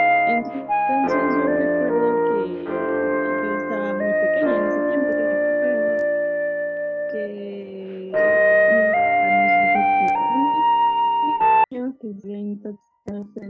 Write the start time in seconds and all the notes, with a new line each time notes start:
Already playing: C#2 G#3 D#4 G#4 B4 F5
0.69 G#5
1.03 F2 A3 D4 G4
1.08 C5
1.47 D5
1.89 A#4
2.65 F2 A3 D4 G4
2.70 C5
4.00 D#5
4.41 A#1 A#3 D4 F4
4.46 C5 D5
8.13 C2 D#5
8.93 G2 F5
9.75 G5
10.15 A#5
11.39 C2 A5